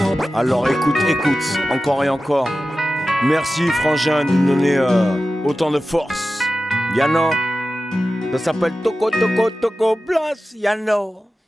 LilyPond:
<<
  \new Staff \with { instrumentName = "Clean electric guitar" } { \time 3/4 \key b \major \tempo 4 = 99 r4 <fis' cis''>8 <fis' dis''>8 <b' fis''>8 <ais' fis''>8 | r4 <b gis'>8 <dis' b'>8 <e' cis''>4 | <dis' b'>2 r4 | r4 gis'8 b'8 b'8 cis''8 |
b'2 r4 | dis''8 r2 r8 | }
  \new Staff \with { instrumentName = "Steel-string acoustic guitar" } { \time 3/4 \key b \major << { r4 <dis b dis' fis'>8 <dis' fis'>8 <dis b dis' fis'>8 <dis' fis'>8 | r2. | r4 <fis b dis' fis'>4 <fis b dis' fis'>4 | r2. |
r4 <fis b dis' fis'>8 <dis' fis'>8 <fis b dis' fis'>8 <dis' fis'>8 | <b, fis b dis' fis'>8 r2 r8 | } \\ { dis2 r4 | cis4 dis4 cis4 | b,2 r4 | cis4 gis,4 ais,4 |
b,2 r4 | r2. | } >> }
>>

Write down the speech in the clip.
Alors écoute, écoute, encore et encore. Merci Frangin de nous donner euh, autant de force. Yano. Ça s'appelle Toco Toco Toco Blaz. Yano.